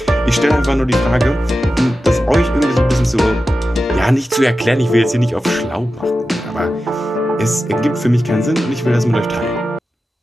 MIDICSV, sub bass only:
0, 0, Header, 1, 2, 480
1, 0, Start_track
1, 0, Key_signature, -1, "minor"
1, 0, Tempo, 566038
1, 66, Time_signature, 4, 2, 24, 8
1, 8300, End_track
2, 0, Start_track
2, 0, Title_t, "Sub bass"
2, 0, Program_c, 0, 38
2, 67, Note_on_c, 0, 34, 122
2, 254, Note_off_c, 0, 34, 0
2, 427, Note_on_c, 0, 33, 82
2, 707, Note_off_c, 0, 33, 0
2, 787, Note_on_c, 0, 34, 86
2, 974, Note_off_c, 0, 34, 0
2, 1025, Note_on_c, 0, 34, 99
2, 1306, Note_off_c, 0, 34, 0
2, 1386, Note_on_c, 0, 33, 93
2, 1480, Note_off_c, 0, 33, 0
2, 1747, Note_on_c, 0, 33, 91
2, 1934, Note_off_c, 0, 33, 0
2, 1986, Note_on_c, 0, 34, 111
2, 2173, Note_off_c, 0, 34, 0
2, 2347, Note_on_c, 0, 34, 93
2, 2627, Note_off_c, 0, 34, 0
2, 2707, Note_on_c, 0, 34, 93
2, 2894, Note_off_c, 0, 34, 0
2, 2945, Note_on_c, 0, 34, 97
2, 3226, Note_off_c, 0, 34, 0
2, 3308, Note_on_c, 0, 34, 98
2, 3401, Note_off_c, 0, 34, 0
2, 8300, End_track
0, 0, End_of_file